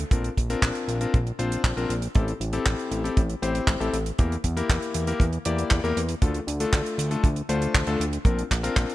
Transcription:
0.11 A#1 C4 D4 F4 A#4, kick, closed hi-hat
0.24 closed hi-hat
0.37 A#1, kick, closed hi-hat
0.50 C4 D4 F4 A#4, closed hi-hat
0.62 A#1, kick, clap, closed hi-hat
0.75 closed hi-hat
0.88 A#1, closed hi-hat
1.01 C4 D4 F4 A#4, closed hi-hat
1.14 A#1, kick, closed hi-hat
1.27 closed hi-hat
1.39 A#1 C4 D4 F4 C5, closed hi-hat
1.52 closed hi-hat
1.64 A#1, kick, clap, closed hi-hat
1.77 A#1 C4 D4 F4 A#4, closed hi-hat
1.90 A#1, closed hi-hat
2.02 closed hi-hat
2.15 A1 C4 E4 G4 A4, kick, closed hi-hat
2.28 closed hi-hat
2.40 A1, closed hi-hat
2.53 C4 E4 G4 A4, closed hi-hat
2.66 A1, kick, clap, closed hi-hat
2.79 closed hi-hat
2.91 A1, closed hi-hat
3.04 C4 E4 G4 A4, closed hi-hat
3.17 A1, kick, closed hi-hat
3.30 closed hi-hat
3.42 A1 C4 E4 G4 C5, closed hi-hat
3.55 closed hi-hat
3.67 A1, kick, clap, closed hi-hat
3.80 A1 C4 E4 G4 A4, closed hi-hat
3.93 A1, closed hi-hat
4.06 closed hi-hat
4.18 E2 A#3 E4 G4 A#4, kick, closed hi-hat
4.32 closed hi-hat
4.44 E2, kick, closed hi-hat
4.57 A#3 E4 G4 A#4, closed hi-hat
4.69 E2, kick, clap, closed hi-hat
4.82 closed hi-hat
4.94 E2, closed hi-hat
5.07 A#3 E4 G4 A#4, closed hi-hat
5.20 E2, kick, closed hi-hat
5.33 closed hi-hat
5.45 E2 A#3 E4 G4 D5, closed hi-hat
5.58 closed hi-hat
5.71 E2, kick, clap, closed hi-hat
5.84 E2 A#3 E4 G4 A#4, closed hi-hat
5.97 E2, closed hi-hat
6.09 closed hi-hat
6.22 D2 A3 D4 F4 A4, kick, closed hi-hat
6.34 closed hi-hat
6.47 D2, closed hi-hat
6.60 A3 D4 F4 A4, closed hi-hat
6.73 D2, kick, clap, closed hi-hat
6.86 closed hi-hat
6.98 D2, closed hi-hat
7.11 A3 D4 F4 A4, closed hi-hat
7.24 D2, kick, closed hi-hat
7.36 closed hi-hat
7.49 D2 A3 D4 F4 C5, closed hi-hat
7.62 closed hi-hat
7.74 D2, kick, clap, closed hi-hat
7.87 D2 A3 D4 F4 A4, closed hi-hat
8.00 D2, closed hi-hat
8.13 closed hi-hat
8.25 A#1 C4 D4 F4 A#4, kick, closed hi-hat
8.39 closed hi-hat
8.51 A#1, kick, clap, closed hi-hat
8.63 C4 D4 F4 A#4, closed hi-hat
8.76 A#1, kick, clap, closed hi-hat
8.90 closed hi-hat

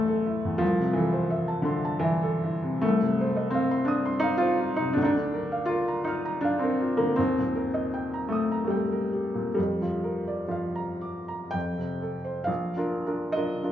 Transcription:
Already playing: A1 E2 E3 A3 A4 C5 E5 A5 C6
0.08 A4
0.26 E4
0.45 E2
0.58 C2 F3
0.79 C3
0.93 E3 A4
1.13 C5
1.30 E5
1.48 A5
1.62 D3 C6
1.85 A5
1.99 E3 E5
2.23 A4
2.44 E4
2.63 C3
2.81 C2 A3
3.02 C3
3.21 C5
3.37 D#5
3.50 C4 F5
3.71 C6
3.85 D4 D#6
4.05 C6
4.20 D#4 F5
4.37 F4 C5
4.61 F4
4.76 C3 D#4
4.93 D2 D4
5.02 D4 D#4
5.15 D3
5.34 A#4
5.52 F5
5.65 F4 A#4
5.88 A#5
6.04 D#4 F6
6.25 A#5
6.41 D4 F5
6.59 C4 A#4
6.82 F4
6.97 D3 A#3
7.16 D#2 C4
7.38 A#2
7.55 A#4
7.74 D#5
7.94 G5
8.14 A#5
8.29 A3 D#6
8.52 A#5
8.64 G3 A3
8.70 G5
8.92 A#4
9.13 G4
9.34 A#2
9.54 F2 G3
9.82 F3
10.04 A#4
10.27 D5
10.48 F3 F5
10.76 A#5
11.01 D6
11.28 A#5
11.51 F2 G5
11.78 C3
12.02 A4
12.24 C5
12.44 A#1 F5
12.76 D4 F4 A#4
13.06 D4 F4 A#4
13.32 D4 F4 A#4 D#5
13.63 D4 F4 A#4

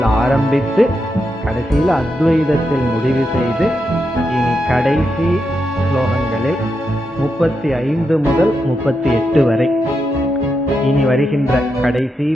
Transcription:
Already playing: A3 C#4
0.06 A1 A2 C#4 E4 A4 A5, taiko
0.32 A1 A2 C#4 E4 A5
0.60 A1 A2 C#4 E4 A5
0.87 A1 A2 C#4 E4 A5, taiko low-mid
1.15 A1 A2 C#4 E4 A5, taiko high
1.42 A1 A2 C#4 E4, taiko low
1.47 A5
1.70 E1 E2 B3 E4 B4 G#5, taiko, triangle
1.98 E1 E2 B3
2.25 E1 E2 G#3
2.52 E1 E2 G#3 B3 B4
2.80 E1 E2 B3
3.07 E1 E2 G#3
3.33 E1 E2 B3 E5
3.61 E1 E2 B3
3.88 E1 E2 G#3
4.15 E1 E2 B3 G#5
4.42 E1 E2 B3
4.67 E1 E2 G#3
4.95 F#1 F#2 A3 C#4 C#5 A5, taiko
5.22 F#1 F#2 A3
5.49 F#1 F#2 F#3
5.76 F#1 F#2 A3
6.04 F#1 F#2 A3
6.19 taiko
6.32 F#1 F#2 F#3
6.59 A1 A2 A3 E4 C#5
6.87 A1 A2 A3
7.15 A1 A2 E3
7.42 A1 A2 A3
7.68 A1 A2 A3
7.96 A1 A2
8.00 E3
8.24 C#2 C#3 E4 G#4, taiko
8.52 C#2 C#3 G#4 C#5 E5
8.78 C#2 C#3 G#4 C#5
9.04 C#2 C#3 E4 G#4
9.32 C#2 C#3 G#4 C#5 E5
9.86 C#2 C#3 C#4 E4 G#4
10.12 C#2 C#3 G#4 C#5 E5
10.40 C#2 C#3 G#4 C#5
10.68 C#2 C#3 G#3 E4 G#4
10.94 C#2 C#3 G#4 C#5 E5
11.48 B1 B2 B3 F#4 B4, taiko
11.74 B1 B2 B4 D5 F#5

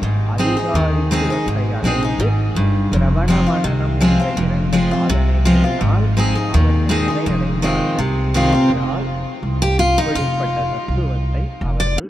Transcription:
0.02 G#1 G#2
0.38 G#3 C4 D#4 G#4
0.57 D#4 G#4
0.74 D#2 D#3
1.11 G#3 C4 D#4 G#4
1.30 D#4 G#4
1.46 G#1 G#2
1.83 A#1 G#3 C4 D#4 G#4
2.03 D#4 G#4
2.18 G#1 G#2
2.55 G1 G2
2.92 F1 F2
3.28 F3 G#3 C4 F4
3.47 C4 F4
3.64 C2 C3
4.01 F3 G#3 C4 F4
4.20 C4 F4
4.37 F1 F2
4.73 F3 G#3 C4 F4
4.91 C4 F4
5.09 C2 C3
5.45 F3 G#3 C4 F4
5.63 C4 F4
5.81 G#1 G#2
6.17 G#3 C4 D#4 G#4
6.35 D#4 G#4
6.54 D#2 D#3
6.89 G#3 C4 D#4 G#4
7.08 D#4 G#4
7.26 F1 F2
7.62 D#3 G#3 C4 F4
7.98 C2 C3
8.34 D#3 G#3 C4 F4
8.52 C4 F4
8.70 F1
9.43 C2
9.62 G4
9.79 F4
9.98 D#4
10.15 F1 F4
10.88 C2
11.61 F1
11.80 D5

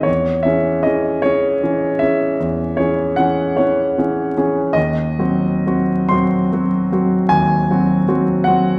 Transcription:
Already playing: D#3 C4 G#4 D#5
0.03 E2 C#5
0.43 E3 C#4 G#4 E5
0.83 E3 C#4 G#4 D#5
1.22 E3 C#4 G#4 C#5
1.63 E3 C#4 G#4
1.99 E3 C#4 G#4 E5
2.40 E2
2.77 E3 C#4 G#4 C#5
3.16 E3 C#4 G#4 F#5
3.57 E3 C#4 G#4 C#5
3.98 E3 C#4 G#4
4.37 E3 C#4 G#4
4.73 D#2 D#5
5.19 F#3 C4 F#4
5.67 F#3 C4 F#4
6.09 F#3 C4 F#4 C6
6.53 F#3 C4 F#4
6.92 F#3 C4 F#4
7.29 D#2 G#5
7.70 F#3 C4 F#4
8.08 F#3 C4 F#4
8.44 F#3 C4 F#4 F#5

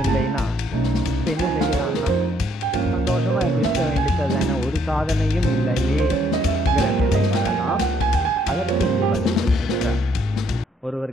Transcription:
0.04 F#1 G#3 A3 E4 A5, kick, ride
0.37 A1, kick, hi-hat pedal, ride
0.59 ride
0.71 B1 A3 C#4 D#4, kick
0.83 snare
0.95 snare
1.05 C2, kick, hi-hat pedal, ride
1.27 snare, ride
1.36 C#2 F3 C4 D#4 G5, kick, ride
1.41 G#5
1.61 F5, snare
1.72 D#2 C#5, kick, hi-hat pedal, ride
1.85 G#4
1.94 A#4, snare
2.06 F2 F3 C4 D#4 C5, kick, ride
2.40 G#2, kick, hi-hat pedal, ride
2.61 G5, ride
2.73 G2 F3 A#3 C#4 F5, kick, ride
2.84 F2
2.95 C#2
3.07 A#2 D#5, kick, hi-hat pedal, ride
3.30 C5
3.40 C3 E3 A#3 C#4 C#5, kick, ride
3.53 A#2
3.62 G2 E5, snare
3.74 C2 G5, kick, hi-hat pedal, ride
3.96 G#5, kick, ride
4.08 F2, kick, ride
4.29 G3 G#3 D#4, snare
4.41 C#2, kick, hi-hat pedal, ride
4.62 ride
4.75 D#2, kick, ride
4.87 C2
4.97 G#1
5.09 G#1, kick, hi-hat pedal, ride
5.30 ride
5.43 A#1 C#3 G#3 C4, kick, ride
5.76 C#2, kick, hi-hat pedal, ride
5.98 C5, ride
6.10 D#2 E3 G3 C#4 C#5, kick, ride
6.32 D#5, snare
6.44 E2 E5, kick, hi-hat pedal, ride
6.65 G#5, kick, ride
6.78 G#2 F3 G3 A#3 C4 G5, kick, snare, ride
6.99 A#4, muted upright bass stroke, kick
7.11 G2 D#5, kick, hi-hat pedal, ride
7.23 snare
7.33 G5, snare, ride
7.45 F2 G#5, kick, ride
7.67 G5
7.79 C#2 F#5, kick, snare, hi-hat pedal, ride
8.01 G#5, kick, ride
8.13 D#2 G5, kick, ride
8.25 G#5
8.34 G5, muted upright bass stroke
8.46 F2 F5, kick, hi-hat pedal, ride
8.68 F3 G3 A#3 C4 C#5, ride
8.80 G2 C5, kick, ride
9.02 G4
9.13 F2, hi-hat pedal
9.26 snare
9.36 snare
9.47 D#2, kick, crash
9.69 A#3 C4 F4, snare
9.80 C2, kick, hi-hat pedal, ride
10.15 G#1, kick, ride
10.36 snare
10.49 A#1, kick, hi-hat pedal, ride

